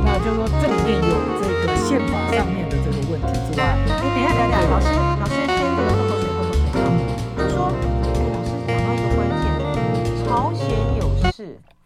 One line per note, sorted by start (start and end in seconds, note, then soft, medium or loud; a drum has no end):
0.00 0.14 C2 medium
0.00 0.14 G#3 medium
0.00 0.14 C#4 medium
0.00 0.14 F#4 medium
0.00 0.14 A#4 medium
0.00 kick medium
0.06 0.21 F#4 loud
0.14 0.45 A#1 medium
0.14 ride medium
0.19 0.37 G#4 loud
0.38 0.54 C4 medium
0.46 0.65 C#2 loud
0.46 hi-hat pedal medium
0.46 ride medium
0.53 0.70 D#4 loud
0.66 1.09 G#3 medium
0.66 1.09 C#4 medium
0.66 1.10 F#4 medium
0.66 1.10 A#4 medium
0.66 ride soft
0.71 0.88 G#4 loud
0.78 1.10 D2 loud
0.78 hi-hat pedal medium
0.78 ride medium
0.86 1.01 A#4 medium
1.02 1.20 A4 loud
1.10 1.42 D#2 medium
1.10 1.29 A#3 medium
1.10 1.29 D#4 medium
1.10 1.30 G#4 medium
1.10 1.30 C5 medium
1.10 ride medium
1.18 1.30 G#4 medium
1.28 1.41 F#4 medium
1.39 1.74 F2 medium
1.39 1.51 G#4 medium
1.39 hi-hat pedal medium
1.39 ride medium
1.49 1.66 A#4 loud
1.62 ride soft
1.68 1.84 F#4 loud
1.75 2.06 F#2 medium
1.75 2.23 A#3 medium
1.75 2.23 D#4 medium
1.75 2.23 G#4 medium
1.75 2.24 A#4 medium
1.75 ride medium
1.82 1.98 F4 medium
1.99 2.15 C#4 medium
2.08 2.39 F2 medium
2.08 ride medium
2.13 2.30 D#4 loud
2.27 2.69 G#3 medium
2.27 2.69 C#4 medium
2.27 2.69 F#4 medium
2.27 2.70 A#4 medium
2.32 2.38 A#3 loud
2.39 2.50 D#2 medium
2.39 hi-hat pedal medium
2.39 ride medium
2.50 2.60 A#1 soft
2.61 2.71 G#1 medium
2.71 3.02 C2 loud
2.71 ride medium
2.91 snare medium
3.02 3.33 G#1 medium
3.02 ride medium
3.22 3.65 C#4 medium
3.22 3.65 F#4 medium
3.22 3.65 C5 medium
3.22 3.65 F5 medium
3.22 kick medium
3.33 3.65 A#1 loud
3.33 hi-hat pedal medium
3.33 ride medium
3.53 snare soft
3.53 ride medium
3.58 3.74 C4 loud
3.66 3.97 F#1 medium
3.73 3.89 C#4 medium
3.85 snare medium
3.89 4.04 D#4 loud
3.98 4.29 G#1 medium
3.98 ride medium
4.02 4.52 F4 loud
4.29 4.61 A#1 loud
4.29 4.61 C4 medium
4.29 4.62 F4 medium
4.29 4.62 A#4 medium
4.29 4.62 D#5 medium
4.29 hi-hat pedal medium
4.29 ride medium
4.49 4.68 D#4 loud
4.49 kick medium
4.61 4.92 C2 loud
4.61 4.80 G#3 medium
4.61 4.80 C#4 medium
4.61 4.80 F#4 medium
4.61 4.81 C5 medium
4.61 hi-hat pedal medium
4.61 ride medium
4.67 4.84 C#4 medium
4.81 4.99 D#4 loud
4.81 snare soft
4.81 ride medium
4.93 5.25 C#2 medium
4.93 ride medium
4.98 5.15 F4 loud
5.16 5.31 G#3 medium
5.25 5.56 D#2 loud
5.25 hi-hat pedal medium
5.25 ride medium
5.30 5.48 C#4 loud
5.44 5.64 F#4 loud
5.44 ride medium
5.57 5.88 F2 loud
5.57 ride medium
5.63 5.82 F4 medium
5.77 5.89 A3 medium
5.77 5.89 D4 medium
5.77 5.95 F#4 loud
5.77 5.90 G4 medium
5.77 5.90 B4 loud
5.89 6.21 G2 medium
5.89 ride medium
5.94 6.56 A4 loud
6.08 snare soft
6.08 ride medium
6.21 6.53 F2 loud
6.21 ride medium
6.41 snare soft
6.53 6.66 D2 loud
6.53 hi-hat pedal medium
6.53 ride medium
6.64 6.74 B1 medium
6.64 snare soft
6.73 6.83 G1 medium
6.73 7.16 A#2 medium
6.73 6.85 G3 loud
6.73 7.16 A#3 medium
6.73 6.85 C4 medium
6.73 6.86 F4 medium
6.73 6.86 A#4 loud
6.73 snare medium
6.73 ride medium
6.84 7.16 C2 medium
6.84 ride medium
6.97 snare soft
7.07 snare soft
7.18 7.49 A#1 medium
7.18 snare soft
7.18 hi-hat pedal medium
7.18 ride medium
7.37 7.52 D#3 medium
7.37 7.79 G3 medium
7.37 7.79 C4 medium
7.37 7.54 D#4 medium
7.37 7.79 F4 medium
7.37 7.80 A#4 medium
7.37 kick soft
7.49 7.81 B1 medium
7.49 7.71 D3 medium
7.49 7.75 D4 medium
7.49 ride medium
7.69 7.83 C3 medium
7.69 ride soft
7.74 7.87 C4 medium
7.82 8.13 C2 medium
7.82 8.65 A#2 medium
7.82 8.67 A#3 medium
7.82 ride medium
8.01 8.44 D4 soft
8.01 8.44 G4 medium
8.01 8.43 A4 medium
8.01 8.44 C5 medium
8.01 snare medium
8.14 8.32 D2 medium
8.14 hi-hat pedal medium
8.14 ride medium
8.34 muted upright bass stroke soft
8.34 ride soft
8.46 8.77 F2 medium
8.46 ride medium
8.67 9.32 A#2 medium
8.67 9.33 A#3 loud
8.78 8.89 G2 medium
8.78 ride medium
8.89 8.99 F2 medium
8.97 9.10 C2 medium
8.97 ride medium
9.09 9.41 D#2 loud
9.09 9.57 G3 medium
9.09 9.58 C4 medium
9.09 9.58 F4 medium
9.09 9.58 A#4 medium
9.09 hi-hat pedal medium
9.31 9.56 D#3 medium
9.31 9.58 D#4 medium
9.42 9.73 D2 medium
9.42 ride medium
9.57 9.64 C#3 soft
9.57 9.65 C#4 medium
9.63 9.74 D3 medium
9.63 9.75 D4 medium
9.74 10.05 C2 medium
9.74 10.34 A#2 medium
9.74 9.92 F3 medium
9.74 9.92 A#3 medium
9.74 10.35 A#3 medium
9.74 9.92 D#4 medium
9.74 9.92 A4 medium
9.74 ride medium
9.93 snare soft
10.05 10.37 A#1 medium
10.05 hi-hat pedal medium
10.05 ride medium
10.16 snare soft
10.25 10.37 A3 medium
10.25 10.37 D4 medium
10.25 10.37 G4 medium
10.25 10.37 C5 medium
10.25 snare soft
10.25 ride soft
10.36 10.69 A1 medium
10.36 ride medium
10.57 10.99 C#3 medium
10.57 11.00 C#4 loud
10.69 11.01 G#1 medium
10.69 10.87 G#3 medium
10.69 10.88 C#4 soft
10.69 10.88 F#4 soft
10.69 10.88 A#4 medium
10.69 ride medium
10.89 kick medium
11.01 11.32 F#1 medium
11.01 hi-hat pedal medium
11.01 ride medium
11.21 11.27 F#3 medium
11.21 11.29 F#4 loud
11.21 kick medium
11.21 ride soft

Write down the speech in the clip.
那就是说这里面有这个宪法上面的这个问题之外，哎，等一下，等一下，老师，老师先这个喝口水，喝口水啊，嗯、就说，哎，老师讲到一个关键，哎，朝鲜有事，